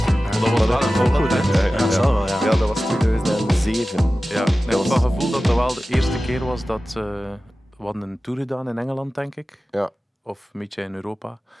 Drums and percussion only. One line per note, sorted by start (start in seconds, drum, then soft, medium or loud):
0.08 kick loud
0.08 closed hi-hat soft
0.08 cabasa soft
0.22 tambourine soft
0.32 open hi-hat loud
0.32 high conga medium
0.32 cabasa medium
0.46 closed hi-hat medium
0.46 tambourine medium
0.46 cabasa soft
0.57 kick loud
0.57 snare loud
0.57 closed hi-hat medium
0.57 cabasa soft
0.70 tambourine soft
0.70 cabasa soft
0.82 open hi-hat loud
0.82 cabasa medium
0.94 closed hi-hat medium
0.94 tambourine medium
0.94 high conga medium
0.94 low conga medium
0.94 cabasa soft
1.06 kick loud
1.06 closed hi-hat medium
1.06 cabasa soft
1.19 tambourine soft
1.30 open hi-hat loud
1.30 cabasa medium
1.44 snare soft
1.44 closed hi-hat medium
1.44 tambourine medium
1.44 low conga medium
1.44 cabasa soft
1.54 kick loud
1.54 snare loud
1.54 closed hi-hat medium
1.54 cabasa soft
1.79 open hi-hat loud
1.79 cabasa medium
1.93 closed hi-hat medium
1.93 tambourine medium
1.93 cabasa soft
2.03 kick loud
2.03 closed hi-hat soft
2.03 cabasa soft
2.27 open hi-hat loud
2.27 high conga medium
2.27 cabasa medium
2.41 closed hi-hat medium
2.41 cabasa soft
2.52 kick loud
2.52 snare loud
2.52 closed hi-hat medium
2.52 cabasa soft
2.66 cabasa soft
2.77 snare soft
2.77 open hi-hat loud
2.77 cabasa medium
2.90 closed hi-hat medium
2.90 tambourine medium
2.90 high conga medium
2.90 low conga medium
2.90 cabasa soft
3.01 kick loud
3.01 closed hi-hat medium
3.01 cabasa soft
3.25 open hi-hat loud
3.25 cabasa medium
3.39 closed hi-hat medium
3.39 tambourine medium
3.39 low conga loud
3.39 cabasa soft
3.50 kick loud
3.50 snare loud
3.50 closed hi-hat medium
3.50 tambourine medium
3.50 cabasa soft
3.64 tambourine soft
3.74 open hi-hat loud
3.74 cabasa medium
3.88 closed hi-hat medium
3.88 tambourine medium
3.88 cabasa soft
3.98 kick loud
3.98 closed hi-hat soft
3.98 cabasa soft
4.23 open hi-hat loud
4.23 high conga medium
4.23 cabasa medium
4.36 closed hi-hat medium
4.36 tambourine medium
4.36 cabasa soft
4.47 kick loud
4.47 snare loud
4.47 closed hi-hat medium
4.47 cabasa soft
4.62 cabasa soft
4.72 open hi-hat loud
4.72 cabasa medium
4.85 closed hi-hat medium
4.85 tambourine medium
4.85 high conga medium
4.85 low conga medium
4.85 cabasa soft
4.96 kick loud
4.96 closed hi-hat medium
4.96 cabasa soft
5.20 open hi-hat loud
5.20 cabasa medium
5.34 snare soft
5.34 closed hi-hat medium
5.34 tambourine medium
5.34 low conga medium
5.34 cabasa soft
5.45 kick loud
5.45 snare loud
5.45 closed hi-hat soft
5.45 tambourine medium
5.45 cabasa soft
5.69 open hi-hat loud
5.69 cabasa medium
5.82 closed hi-hat medium
5.82 tambourine medium
5.82 cabasa soft
5.94 kick loud
5.94 crash medium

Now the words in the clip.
Ja. Maar dat was Maar wel een volle goed, tent. Ja, Ja, het zal wel, ja. Ja, dat was 2007. ik denk was- van gevoel dat dat wel de eerste keer was dat eh, we hadden een tour gedaan in Engeland, denk ik. Ja. Of een beetje in Europa.